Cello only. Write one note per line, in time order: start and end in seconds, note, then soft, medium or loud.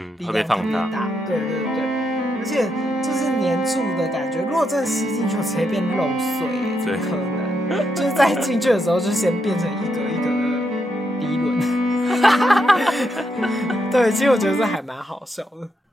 0.60 0.93 A3 medium
0.97 1.29 G3 medium
1.32 1.68 A3 medium
1.66 2.21 C4 medium
2.19 2.37 B3 medium
2.36 2.71 A3 soft
2.72 4.45 C4 medium
4.83 5.17 A3 medium
5.20 5.58 G3 medium
5.56 5.94 A3 medium
5.92 6.47 C4 medium
6.45 6.65 B3 medium
6.63 6.97 A3 medium
6.98 8.71 F#3 medium
9.12 9.44 A3 medium
9.46 9.83 G3 medium
9.81 10.17 A3 medium
10.16 10.69 B3 medium
10.70 10.86 A3 medium
10.88 11.24 G3 medium
11.23 13.00 B3 medium
13.37 13.73 A3 medium
13.71 14.07 G3 medium
14.07 14.44 A3 medium
14.42 14.76 D4 medium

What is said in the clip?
力量特别大。嗯、对对对，而且就是黏住的感觉。如果真的吸进去，我直接变肉碎耶！怎么可能？就是在进去的时候，就先变成一格一格的滴轮。对，其实我觉得这还蛮好笑的。